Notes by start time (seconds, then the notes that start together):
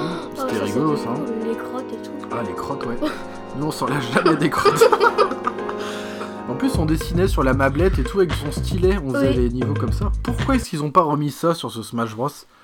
Already playing: G#2 G#3 B3 D#4 F#4 A#4 C#5 F#5 A#5
0.11 shaker
0.22 shaker
0.36 shaker
0.48 G#3 B3 D#4 F#4 A#4, shaker
0.63 shaker
0.74 shaker
0.88 G#3 B3 D#4 F#4 A4, shaker
0.96 A#4
1.01 shaker
1.15 shaker
1.26 shaker
1.41 G#3 B3 D#4 F#4 A#4, shaker
1.48 B4
1.53 shaker
1.78 shaker
1.93 shaker
2.04 shaker
2.20 shaker
2.31 F#3 G#3 C4 F4 F#4 A#4 F5, shaker
2.45 shaker
2.57 shaker
2.71 shaker
2.83 cross-stick, shaker
2.97 shaker
3.09 shaker
3.24 shaker
3.35 shaker
3.49 shaker
3.62 shaker
3.87 G#3 C4 F4 F#4 G#4, cross-stick, shaker
4.01 shaker
4.13 shaker
4.28 cross-stick, shaker
4.39 D#5, shaker
4.54 shaker
4.65 G#3 C4 F4 F#4 A#4, shaker
4.80 shaker
4.92 shaker
5.05 G#3 A#3 F4 F#4 G#4, shaker
5.12 C4
5.18 shaker
5.32 shaker
5.44 cross-stick, shaker
5.58 G#3 C4 F4 F#4 G#4, cross-stick, shaker
6.37 D#4 F#4
6.49 F#4 A#4
6.63 G#4 C5
6.74 G#1, kick, impact, shaker
6.89 shaker
7.00 cross-stick, shaker
7.15 G#1, shaker
7.27 kick, shaker
7.41 shaker
7.53 F#1, shaker
7.67 shaker
7.79 kick, shaker
7.93 kick
8.05 cross-stick, shaker
8.19 shaker
8.30 G#1, kick, clap, shaker
8.46 cross-stick, shaker
8.57 B1, shaker
8.71 G#1, shaker
8.83 kick, shaker
8.98 shaker
9.09 shaker
9.23 G#1, shaker
9.35 kick, shaker
9.50 shaker
9.61 G#2, cross-stick, shaker
9.76 cross-stick, shaker
9.88 G#1, kick, shaker
10.02 kick
10.14 shaker
10.28 G#1, cross-stick, shaker
10.39 B1, kick, clap, shaker
10.54 cross-stick, shaker